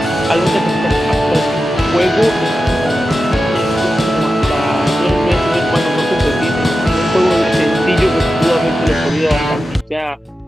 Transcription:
0.00 0.88 A2 medium
0.00 0.88 E3 medium
0.00 0.89 A3 medium
0.00 0.89 C#4 loud
0.00 0.90 E4 loud
0.00 open hi-hat medium
0.00 tambourine soft
0.06 0.29 F#5 loud
0.24 0.49 E5 medium
0.24 tambourine medium
0.47 1.57 A5 loud
0.47 snare loud
0.47 open hi-hat medium
0.47 tambourine loud
0.69 tambourine medium
0.89 1.76 D3 medium
0.89 1.77 A3 loud
0.89 1.78 D4 loud
0.89 1.78 F#4 loud
0.89 kick loud
0.89 open hi-hat medium
0.89 tambourine medium
1.13 kick medium
1.13 tambourine medium
1.35 snare loud
1.35 open hi-hat medium
1.35 tambourine loud
1.57 tambourine soft
1.76 3.30 E3 loud
1.76 3.31 G#3 medium
1.76 3.32 B3 loud
1.76 3.32 E4 loud
1.76 2.01 E5 loud
1.76 kick loud
1.76 crash loud
1.76 tambourine soft
1.99 2.22 F#5 loud
1.99 tambourine medium
2.20 2.42 G#5 loud
2.20 snare loud
2.20 open hi-hat medium
2.20 tambourine loud
2.42 2.89 G#5 loud
2.42 tambourine medium
2.67 kick loud
2.67 open hi-hat medium
2.67 tambourine medium
2.88 3.11 F#5 loud
2.88 tambourine medium
3.10 3.34 E5 loud
3.10 snare loud
3.10 open hi-hat medium
3.10 tambourine medium
3.32 4.41 A2 medium
3.32 4.42 E3 loud
3.32 4.42 A3 loud
3.32 4.43 C#4 loud
3.32 3.56 C#5 loud
3.32 kick loud
3.32 tambourine soft
3.36 4.43 E4 loud
3.55 3.76 E5 loud
3.55 open hi-hat medium
3.55 tambourine soft
3.77 4.00 F#5 medium
3.77 tambourine medium
3.98 5.09 E5 medium
3.98 snare loud
3.98 open hi-hat medium
3.98 tambourine loud
4.21 tambourine medium
4.42 5.28 D3 loud
4.42 5.30 A3 loud
4.42 5.31 D4 loud
4.42 5.32 F#4 loud
4.42 kick loud
4.42 open hi-hat medium
4.42 tambourine medium
4.87 snare loud
4.87 open hi-hat medium
4.87 tambourine loud
5.09 kick medium
5.09 tambourine soft
5.29 6.86 E3 loud
5.29 6.85 G#3 loud
5.29 6.85 B3 loud
5.29 5.55 E5 loud
5.29 kick loud
5.29 open hi-hat medium
5.29 tambourine soft
5.33 6.89 E4 loud
5.54 5.77 F#5 loud
5.54 tambourine medium
5.75 5.97 G#5 loud
5.75 snare loud
5.75 open hi-hat medium
5.75 tambourine loud
5.98 6.43 G#5 loud
5.98 tambourine medium
6.19 kick loud
6.19 open hi-hat medium
6.19 tambourine medium
6.42 6.88 F#5 loud
6.42 tambourine medium
6.65 snare loud
6.65 open hi-hat medium
6.65 tambourine loud
6.85 7.95 A2 loud
6.85 7.95 E3 medium
6.85 7.96 A3 loud
6.85 7.97 C#4 loud
6.85 7.97 E4 loud
6.85 7.42 E5 loud
6.85 kick loud
6.85 tambourine soft
6.85 crash loud
7.09 tambourine soft
7.31 tambourine medium
7.44 7.79 G#5 loud
7.52 snare loud
7.52 open hi-hat medium
7.52 tambourine loud
7.75 8.01 F#5 medium
7.75 tambourine medium
7.97 8.84 E3 medium
7.97 8.85 G#3 loud
7.97 8.86 B3 loud
7.97 8.65 E5 medium
7.97 kick loud
7.97 open hi-hat medium
7.97 tambourine medium
8.01 8.86 E4 loud
8.20 kick medium
8.20 tambourine medium
8.42 snare loud
8.42 open hi-hat medium
8.42 tambourine loud
8.65 tambourine soft
8.86 9.06 E2 loud
8.86 kick loud
8.86 crash loud
9.08 9.26 E2 medium
9.31 9.52 D3 loud
9.31 kick loud
9.31 snare loud
9.31 open hi-hat medium
9.53 9.70 E2 medium
9.75 kick loud
9.75 open hi-hat medium

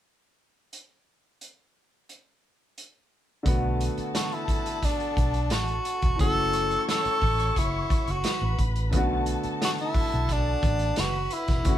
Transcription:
0.73 closed hi-hat medium
1.41 closed hi-hat medium
2.09 closed hi-hat soft
2.78 closed hi-hat medium
3.43 3.88 B1 loud
3.43 6.14 D3 medium
3.43 6.14 A3 medium
3.43 6.16 B3 medium
3.43 6.15 A4 medium
3.43 6.15 A5 medium
3.43 kick loud
3.43 closed hi-hat medium
3.48 6.16 F#4 medium
3.81 closed hi-hat medium
3.97 muted fingered electric bass stroke soft
3.97 closed hi-hat soft
4.15 4.35 F#4 medium
4.15 snare loud
4.15 closed hi-hat loud
4.32 4.86 E4 medium
4.32 closed hi-hat soft
4.48 kick medium
4.48 closed hi-hat medium
4.66 closed hi-hat soft
4.82 5.54 D4 medium
4.82 kick medium
4.82 snare soft
4.82 closed hi-hat medium
5.00 closed hi-hat soft
5.17 5.50 B1 medium
5.17 kick medium
5.17 closed hi-hat medium
5.34 closed hi-hat soft
5.50 5.78 A1 medium
5.50 6.20 F#4 medium
5.50 snare loud
5.50 closed hi-hat medium
5.68 closed hi-hat soft
5.85 closed hi-hat medium
6.02 6.17 E1 medium
6.02 kick medium
6.02 closed hi-hat soft
6.16 6.75 F#1 medium
6.16 8.87 E3 medium
6.16 8.88 A3 medium
6.16 8.89 C#4 medium
6.16 8.20 C#5 medium
6.16 8.20 C#6 medium
6.16 kick loud
6.16 closed hi-hat medium
6.21 8.90 F#4 medium
6.21 6.84 A4 loud
6.53 closed hi-hat medium
6.71 closed hi-hat soft
6.89 7.60 A4 medium
6.89 snare medium
6.89 closed hi-hat medium
7.05 muted fingered electric bass stroke soft
7.05 closed hi-hat soft
7.22 7.49 A1 medium
7.22 kick medium
7.22 open hi-hat soft
7.39 closed hi-hat soft
7.56 7.84 F#1 medium
7.56 8.13 E4 medium
7.56 kick medium
7.56 closed hi-hat medium
7.90 kick medium
7.90 closed hi-hat medium
8.08 8.21 F#1 medium
8.08 8.60 F#4 medium
8.08 closed hi-hat soft
8.24 8.91 B4 medium
8.24 8.91 B5 medium
8.24 snare medium
8.24 closed hi-hat medium
8.42 8.55 A1 medium
8.59 8.93 A1 medium
8.59 kick medium
8.59 closed hi-hat medium
8.76 closed hi-hat soft
8.91 9.34 B1 loud
8.91 8.98 C#3 medium
8.91 11.61 A3 medium
8.91 11.62 B3 medium
8.91 10.93 A4 medium
8.91 10.93 A5 medium
8.91 kick loud
8.91 closed hi-hat medium
8.96 11.64 D3 medium
8.96 11.63 F#4 medium
9.26 closed hi-hat medium
9.43 muted fingered electric bass stroke soft
9.43 closed hi-hat soft
9.62 9.71 F#4 medium
9.62 snare medium
9.62 closed hi-hat loud
9.78 10.34 E4 medium
9.78 closed hi-hat soft
9.94 muted fingered electric bass stroke soft
9.94 kick medium
9.94 open hi-hat soft
10.12 10.54 B1 medium
10.12 closed hi-hat soft
10.29 11.01 D4 medium
10.29 kick medium
10.29 snare soft
10.29 closed hi-hat medium
10.63 10.91 A1 medium
10.63 kick loud
10.63 closed hi-hat medium
10.79 closed hi-hat soft
10.96 11.26 F#1 medium
10.96 11.35 F#4 medium
10.96 11.64 B4 medium
10.96 11.64 B5 medium
10.96 snare medium
10.96 closed hi-hat loud
11.31 11.78 E4 medium
11.31 closed hi-hat medium
11.48 11.62 E1 medium
11.48 kick medium
11.48 snare soft
11.48 closed hi-hat soft
11.63 11.78 F#1 medium
11.63 11.78 E3 medium
11.63 11.78 A3 medium
11.63 11.78 C#4 medium
11.63 11.78 C#5 medium
11.63 11.78 C#6 medium
11.63 kick loud
11.63 closed hi-hat medium
11.69 11.78 F#4 medium

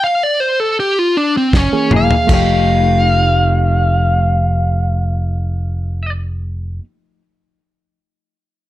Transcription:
0.04 0.23 F5 medium
0.23 0.40 D5 medium
0.40 0.60 C5 medium
0.60 0.77 A4 medium
0.80 0.99 G4 medium
0.99 1.16 F4 medium
1.17 1.35 D4 medium
1.37 1.56 C4 medium
1.53 1.71 F#1 medium
1.53 1.92 C#4 loud
1.53 kick medium
1.53 snare medium
1.72 2.29 E3 medium
1.72 2.29 A#3 medium
1.72 2.29 G#4 medium
1.72 muted fingered electric bass stroke soft
1.91 2.08 E1 medium
1.91 2.14 F#3 medium
1.91 2.15 A#3 medium
1.91 2.15 E4 medium
1.91 2.15 G#4 medium
1.91 mid tom medium
1.96 2.31 F5 medium
2.11 floor tom medium
2.27 6.79 F1 loud
2.27 6.82 F3 medium
2.27 6.78 A3 medium
2.27 6.84 A3 medium
2.27 6.79 D#4 medium
2.27 kick loud
2.27 crash medium
2.31 6.84 D#4 medium
2.31 6.80 G4 medium
2.31 6.85 G4 medium
2.31 6.12 F5 loud

